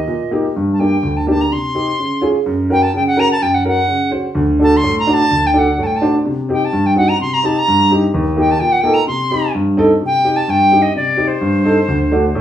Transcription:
0.00 0.32 D#5 medium
0.08 0.43 A#2 medium
0.31 0.44 A#3 medium
0.31 0.44 D#4 medium
0.31 0.44 G4 medium
0.56 0.92 G2 medium
0.73 0.81 A5 soft
0.79 0.92 A#3 medium
0.79 0.92 D4 soft
0.79 0.92 G4 medium
0.79 1.18 G5 medium
1.03 1.39 D2 medium
1.17 1.28 A5 medium
1.27 1.39 A#3 medium
1.27 1.40 D4 medium
1.27 1.40 G4 medium
1.27 1.43 A5 medium
1.41 1.54 A#5 medium
1.51 1.87 C3 medium
1.51 2.24 C6 medium
1.75 1.87 C4 medium
1.75 1.87 D#4 medium
1.75 1.87 G4 medium
1.99 2.35 C#3 medium
2.21 2.34 C#4 medium
2.21 2.34 F4 medium
2.21 2.35 G#4 medium
2.46 2.82 F#2 medium
2.69 2.82 C#4 medium
2.69 2.82 F#4 medium
2.69 2.82 A#4 medium
2.69 2.84 G5 medium
2.83 2.95 A5 medium
2.94 3.30 C#3 medium
2.94 3.06 G5 medium
3.07 3.21 F#5 medium
3.16 3.29 C#4 medium
3.16 3.29 F#4 medium
3.16 3.30 A#4 medium
3.16 3.31 A#5 loud
3.32 3.44 A5 loud
3.41 3.77 F#2 medium
3.41 3.56 G5 medium
3.54 3.66 F#5 medium
3.65 3.77 C#4 medium
3.65 3.77 F#4 medium
3.65 3.78 A#4 medium
3.65 4.11 F#5 medium
3.88 4.24 C#3 medium
4.11 4.24 C#4 medium
4.11 4.24 F#4 medium
4.11 4.24 C5 medium
4.35 4.71 D2 medium
4.59 4.72 D4 medium
4.59 4.72 F#4 medium
4.59 4.72 A4 medium
4.59 4.78 A5 loud
4.77 4.98 C6 loud
4.83 5.19 A2 medium
4.99 5.15 A#5 loud
5.07 5.19 D4 medium
5.07 5.20 F#4 medium
5.07 5.20 C5 medium
5.13 5.48 A5 loud
5.31 5.66 D2 medium
5.47 5.60 G5 medium
5.54 5.66 D4 medium
5.54 5.66 F#4 medium
5.54 5.66 A4 medium
5.59 5.85 F#5 medium
5.78 6.13 A2 medium
5.83 5.98 G5 medium
5.83 5.88 A5 medium
5.96 6.16 A5 medium
6.02 6.14 D4 medium
6.02 6.14 F#4 medium
6.02 6.14 C5 medium
6.25 6.61 C3 medium
6.49 6.61 C4 medium
6.49 6.61 D#4 medium
6.49 6.61 G4 medium
6.49 6.66 G5 medium
6.65 6.88 A5 medium
6.73 7.08 G2 medium
6.86 6.97 G5 medium
6.96 7.08 C4 medium
6.96 7.08 D#4 medium
6.96 7.08 F#4 medium
6.96 7.10 F#5 medium
7.09 7.20 A#5 medium
7.20 7.55 C3 medium
7.20 7.35 C6 medium
7.34 7.47 A#5 medium
7.43 7.55 C4 medium
7.43 7.55 D#4 medium
7.43 7.56 G4 medium
7.43 7.60 A5 medium
7.58 7.92 A#5 loud
7.68 8.02 G2 medium
7.91 8.02 C4 medium
7.91 8.02 D#4 medium
7.91 8.03 G4 medium
8.14 8.49 D#2 medium
8.37 8.49 A#3 medium
8.37 8.49 D#4 medium
8.37 8.49 G4 medium
8.37 8.53 G5 medium
8.51 8.61 A5 medium
8.60 8.95 A#2 medium
8.60 8.74 G5 medium
8.72 8.82 F#5 medium
8.81 8.95 A#3 medium
8.81 8.96 D#4 medium
8.81 8.96 A4 medium
8.81 8.95 G5 medium
8.94 9.07 A#5 medium
9.07 9.42 C3 medium
9.07 9.51 C6 medium
9.31 9.42 C4 medium
9.31 9.43 D#4 medium
9.31 9.43 G4 medium
9.55 9.89 G2 medium
9.77 9.89 C4 medium
9.77 9.90 D#4 medium
9.77 9.90 A4 loud
10.01 10.36 C3 medium
10.06 10.38 G5 medium
10.24 10.36 C4 medium
10.24 10.36 D#4 medium
10.24 10.36 G4 medium
10.36 10.51 A5 medium
10.48 10.83 G2 medium
10.48 10.84 G5 medium
10.71 10.83 C4 medium
10.71 10.83 D#4 medium
10.71 10.84 G4 medium
10.82 10.96 D#5 medium
10.96 11.30 C3 medium
10.96 11.29 D5 medium
11.17 11.29 C4 medium
11.17 11.29 D#4 medium
11.17 11.29 G4 medium
11.28 12.41 C5 medium
11.41 11.76 G2 medium
11.64 11.76 C4 medium
11.64 11.76 D#4 medium
11.64 11.77 A4 medium
11.88 12.23 D2 medium
12.12 12.23 A3 medium
12.12 12.23 D4 medium
12.12 12.23 F#4 medium
12.35 12.41 A2 medium

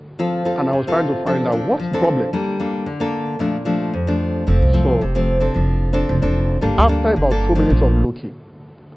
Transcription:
0.19 0.70 F3 medium
0.19 0.42 C4 soft
0.19 0.42 F4 soft
0.19 0.42 A4 soft
0.45 0.71 C4 soft
0.45 0.71 F4 soft
0.45 0.71 A4 medium
0.73 1.24 C3 medium
0.87 1.23 C4 medium
0.87 1.23 F4 medium
0.87 1.23 A4 medium
1.26 1.77 F3 medium
1.26 1.49 C4 soft
1.26 1.49 D4 soft
1.26 1.49 A4 medium
1.52 1.78 C4 soft
1.52 1.78 D4 medium
1.52 1.78 A4 medium
1.80 2.31 F3 medium
1.93 2.29 C4 soft
1.93 2.30 D4 soft
1.93 2.30 A4 medium
2.33 2.84 G3 medium
2.33 2.56 A#3 soft
2.33 2.56 D4 medium
2.33 2.56 A4 soft
2.60 2.85 A#3 medium
2.60 2.86 D4 soft
2.60 2.86 A4 soft
2.86 3.38 D3 medium
3.00 3.36 A#3 medium
3.00 3.37 D4 soft
3.00 3.37 A4 medium
3.39 3.91 A#2 medium
3.39 3.56 F3 soft
3.39 3.56 A3 medium
3.39 3.57 D4 medium
3.65 3.92 F3 soft
3.65 3.92 A3 medium
3.65 3.92 D4 medium
3.94 4.45 F2 medium
4.07 4.44 F3 soft
4.07 4.44 A3 soft
4.07 4.44 D4 medium
4.47 4.59 F1 medium
4.47 4.98 F2 soft
4.47 4.70 F3 soft
4.47 4.70 A3 soft
4.47 4.71 C4 medium
4.62 4.96 C2 medium
4.73 4.99 F3 soft
4.73 5.00 A3 soft
4.73 5.00 C4 medium
5.01 5.48 F1 medium
5.01 5.53 C3 medium
5.15 5.38 F3 medium
5.15 5.38 A3 soft
5.15 5.38 C4 medium
5.40 5.91 C4 medium
5.40 5.91 D4 medium
5.40 5.91 A4 medium
5.54 6.01 F1 medium
5.54 6.06 F3 medium
5.93 6.17 C4 medium
5.93 6.17 D4 medium
5.93 6.17 A4 medium
6.09 6.21 F1 medium
6.09 6.60 F3 medium
6.22 6.57 F1 medium
6.22 6.58 C4 soft
6.22 6.58 D4 medium
6.22 6.59 A4 medium
6.61 6.74 G1 medium
6.61 7.13 G3 soft
6.61 6.78 A#3 soft
6.61 6.78 D4 soft
6.61 6.78 A4 medium
6.78 7.11 D2 medium
6.88 7.14 A#3 soft
6.88 7.14 D4 medium
6.88 7.15 A4 medium
7.16 7.62 G1 medium
7.16 7.67 D3 medium
7.31 7.53 A#3 medium
7.31 7.53 D4 medium
7.31 7.53 A4 medium
7.55 8.05 F3 medium
7.55 8.05 A3 medium
7.55 8.06 D4 medium
7.70 8.06 A#1 medium
7.70 8.06 A#2 medium

